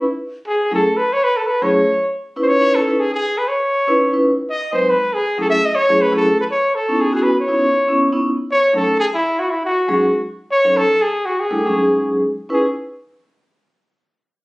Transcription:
0.47 trumpet G#4
0.71 vibraphone F#3 A3 C#4 E4 G#4, trumpet A4
0.97 trumpet B4
1.13 trumpet C#5
1.24 trumpet B4
1.37 trumpet A4
1.47 trumpet B4
1.61 vibraphone F#3 A3 C#4 E4 G#4, trumpet C#5
2.36 vibraphone C#4 D#4 E4 B4
2.42 trumpet C5
2.48 trumpet C#5
2.61 vibraphone C#4 D#4 E4 B4
2.75 trumpet A4
2.88 vibraphone C#4 D#4 E4 B4
3.00 trumpet G#4
3.14 trumpet G#4
3.38 trumpet B4
3.48 trumpet C#5
3.87 vibraphone C#4 D#4 E4 B4
4.13 vibraphone C#4 D#4 E4 B4
4.49 trumpet D#5
4.72 vibraphone F#3 G#3 C4 D#4 B4, trumpet C5
4.90 trumpet B4
5.14 trumpet G#4
5.38 vibraphone F#3 A3 C#4 E4 G#4, trumpet A4
5.50 trumpet E5
5.65 trumpet D#5
5.75 trumpet C#5
5.89 vibraphone F#3 A3 C#4 E4 G#4
6.02 trumpet B4
6.12 vibraphone F#3 A3 C#4 E4 G#4
6.16 trumpet A4
6.41 trumpet B4
6.51 trumpet C#5
6.75 trumpet A4
6.88 vibraphone B3 C#4 D#4 E4
7.01 trumpet G#4
7.13 vibraphone B3 C#4 E4 F#4, trumpet G#4
7.23 trumpet B4
7.40 trumpet C#5
7.48 vibraphone B3 C#4 D#4 E4
7.87 vibraphone B3 C#4 E4
8.12 vibraphone B3 C#4 D#4 E4
8.51 trumpet C#5
8.73 vibraphone F#3 A3 C#4 D#4, trumpet A4
9.00 trumpet G#4
9.14 trumpet E4
9.40 trumpet F#4
9.50 trumpet E4
9.65 trumpet F#4
9.88 vibraphone F#3 G#3 C#4 D#4 G#4, trumpet F#4
10.51 trumpet C#5
10.64 vibraphone F#3 C#4 D#4 A4
10.77 trumpet A4
11.02 trumpet G#4
11.26 trumpet F#4
11.40 trumpet G#4
11.50 vibraphone G3 A3 D4 E4 A4
11.66 vibraphone F#3 G#3 C#4 D#4 G#4
12.49 vibraphone C#4 D#4 E4 B4, trumpet G#4

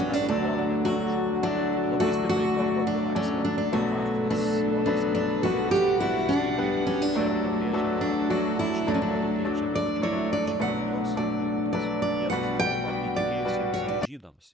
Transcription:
Already playing: grand piano B1 B2 G3 B3 D4 F#4 B4, harp F#3 A3 B3 F#4, french horn F#4
0.00 steel-string acoustic guitar C#4, harp D4
0.13 steel-string acoustic guitar D4
0.28 grand piano D2 D3 F#3 A3 D4 A4 D5, harp A3, steel-string acoustic guitar D4, french horn F#4
0.58 harp D4
0.85 grand piano F#3 A3 D4 A4 D5, harp A3 D4 F#4, steel-string acoustic guitar F#4
1.43 grand piano F#3 A3 D4 A4 D5, steel-string acoustic guitar D4, harp E4
1.58 harp F#4
1.73 harp D4
2.00 grand piano D2 D3 F#3 A3 D4 A4 D5, harp A3, steel-string acoustic guitar F#4
2.29 harp D4, steel-string acoustic guitar F#4
2.56 grand piano F#3 A3 D4 A4 D5, harp A3 D4 F#4
2.87 steel-string acoustic guitar D4
3.15 grand piano F#3 A3 D4 A4 D5, steel-string acoustic guitar C#4, harp F#4
3.45 steel-string acoustic guitar D4, harp D4
3.58 steel-string acoustic guitar D4
3.72 grand piano B1 B2 F#3 B3 D4 A4 B4, string section A3 D4 B4, harp A3, steel-string acoustic guitar F#4, french horn A4
4.02 harp D4
4.30 grand piano F#3 B3 D4 A4 B4, harp A3 D4 F#4, steel-string acoustic guitar D4
4.86 grand piano F#3 B3 D4 A4 B4, steel-string acoustic guitar D4, harp F#4
5.15 steel-string acoustic guitar D4, harp D4
5.43 grand piano B1 B2 G3 B3 D4 F#4 B4, string section B2 G3 F#5, harp B3, steel-string acoustic guitar F#4, french horn F#4
5.71 harp D4, steel-string acoustic guitar G4
6.00 grand piano G3 B3 D4 F#4 B4, harp B3 D4 F#4, steel-string acoustic guitar E4
6.29 steel-string acoustic guitar D4
6.58 grand piano G3 B3 D4 B4 F#5, french horn G4
6.87 steel-string acoustic guitar C#4, harp D4
7.02 steel-string acoustic guitar D4
7.15 grand piano D2 D3 F#3 A3 D4 A4 D5, string section F#3 D4 A4, harp A3, french horn F#4
7.45 harp D4
7.73 grand piano F#3 A3 D4 A4 B4, harp A3 D4 F#4
8.01 steel-string acoustic guitar D4
8.30 grand piano F#3 A3 D4 A4 D5, steel-string acoustic guitar F#4, harp F#4
8.59 harp D4, steel-string acoustic guitar E4
8.87 grand piano D2 D3 F#3 A3 D4 A4 D5, harp A3, steel-string acoustic guitar D4
8.94 steel-string acoustic guitar C#4
9.02 steel-string acoustic guitar D4
9.16 harp D4
9.44 grand piano F#3 A3 D4 A4 D5, harp A3 D4 F#4
9.75 steel-string acoustic guitar D5
10.02 grand piano F#3 A3 D4 A4 D5, harp E4, french horn E4, steel-string acoustic guitar C#5
10.17 harp F#4
10.31 french horn D4, harp D4, steel-string acoustic guitar D5
10.47 steel-string acoustic guitar D5
10.59 grand piano B1 B2 F#3 D4 A4 B4, harp A3, french horn D4, steel-string acoustic guitar F#5
10.88 harp D4
11.16 grand piano F#3 D4 A4 D5, harp A3 D4 F#4, steel-string acoustic guitar D5
11.73 grand piano F#3 D4 A4 B4, harp F#4, steel-string acoustic guitar D5
12.02 harp D4, steel-string acoustic guitar D5
12.30 grand piano B1 B2 G3 D4 F#4 B4, harp B3, french horn F#4, steel-string acoustic guitar F#5
12.59 harp D4, steel-string acoustic guitar G5
12.88 grand piano G3 D4 F#4 B4, harp B3 D4 F#4
13.16 steel-string acoustic guitar D5
13.45 grand piano G3 D4 F#4 B4, harp F#4
13.74 harp D4, steel-string acoustic guitar C#5
13.88 steel-string acoustic guitar D5
14.02 grand piano D2 D3 A3 D4 F#4 D5

